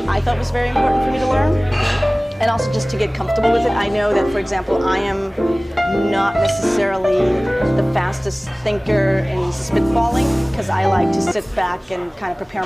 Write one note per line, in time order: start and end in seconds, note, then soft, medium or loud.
0.05 1.13 F1 medium
0.75 1.29 A3 medium
0.75 1.29 C4 medium
0.75 1.29 D#4 medium
0.75 1.29 G4 medium
0.75 1.33 G5 loud
1.17 1.30 G1 medium
1.31 2.11 F#1 medium
1.31 1.57 A3 soft
1.31 1.57 C4 soft
1.31 1.57 D#4 medium
1.31 1.58 G#4 medium
1.31 2.03 D#5 medium
2.02 2.54 D5 medium
2.15 2.54 G2 medium
2.57 3.79 C2 medium
2.57 2.97 C5 medium
3.28 3.41 E5 medium
3.42 3.83 A#3 soft
3.42 3.84 D4 soft
3.42 3.84 E4 soft
3.42 3.84 G4 medium
3.42 3.68 F5 loud
3.69 4.91 G5 medium
3.83 5.05 A1 medium
4.12 4.24 C4 medium
4.12 4.24 C#4 medium
4.12 4.24 F4 medium
4.12 4.25 G4 medium
4.68 4.93 C4 medium
4.68 4.93 C#4 medium
4.68 4.93 F4 soft
4.68 4.94 A4 medium
5.08 5.88 D2 medium
5.37 5.50 A3 medium
5.37 5.50 C4 medium
5.37 5.51 E4 medium
5.37 5.51 F4 medium
5.77 6.36 F5 loud
5.92 6.32 A1 medium
5.92 6.18 A3 soft
5.92 6.19 C4 soft
5.92 6.19 E4 soft
5.92 6.19 G4 soft
6.35 7.15 G1 medium
6.35 6.74 E5 medium
6.62 6.75 A3 medium
6.62 6.75 B3 medium
6.62 6.75 D4 medium
6.62 6.76 F4 medium
7.04 7.43 D5 medium
7.19 7.58 B1 medium
7.19 7.44 A3 medium
7.19 7.44 B3 soft
7.19 7.44 D4 soft
7.19 7.44 G4 medium
7.46 7.60 B4 medium
7.59 8.40 C2 medium
7.59 7.86 G3 medium
7.59 7.86 A#3 medium
7.59 7.86 D4 soft
7.59 7.87 E4 medium
7.59 9.67 C5 medium
8.43 8.83 B1 medium
8.86 9.66 C2 medium
8.86 9.11 G3 soft
8.86 9.12 A#3 soft
8.86 9.12 D4 soft
8.86 9.12 E4 medium
9.69 10.09 B1 medium
9.69 9.96 G3 medium
9.69 9.96 A#3 medium
9.69 9.96 D4 medium
9.69 9.96 E4 medium
10.11 10.51 C2 medium
10.11 10.37 G3 medium
10.11 10.37 A#3 medium
10.11 10.37 D4 soft
10.11 10.38 E4 medium
10.52 10.94 G2 medium
10.84 11.22 G4 medium
10.84 11.23 G5 medium
10.96 11.31 F2 medium
10.96 11.21 G3 soft
10.96 11.22 A#3 soft
10.96 11.22 D4 soft
10.96 11.22 E4 medium
11.27 11.31 F4 medium
11.27 11.31 F5 medium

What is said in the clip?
I thought was very important for me to learn, mm-hmm. and also just to get comfortable with it. I know that, for example, I am not necessarily the fastest thinker in spitballing because I like to sit back and kind of prepare